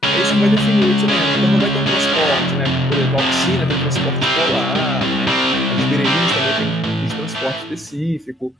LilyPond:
\new Staff \with { instrumentName = "Distorted electric guitar" } { \clef bass \time 4/4 \key cis \minor \tempo 4 = 115 <cis gis cis'>8 <cis gis>8 <cis gis>8 <cis gis>8 <cis gis cis'>8 <cis gis>8 <cis gis>8 <cis gis cis'>8 | <f, c f>8 <f, c>8 <f, c>8 <f, c>8 <f, c f>8 <f, c>8 <f, c>8 <f, c>8 | <c g c'>8 <c g>8 <c g>8 <c g>8 <c g c'>8 <c g>8 <c g>8 <c g c'>8 | <a, e a>8 <a, e>8 <a, e>8 <a, e>8 <a, e a>8 <a, e>8 <a, e>8 <a, e>8 | }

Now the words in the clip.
É isso que vai definir o etileno. Então não vai ter um transporte, né? Por exemplo, a oxina tem um transporte polar, né? As bererinas também têm um tipo de transporte específico.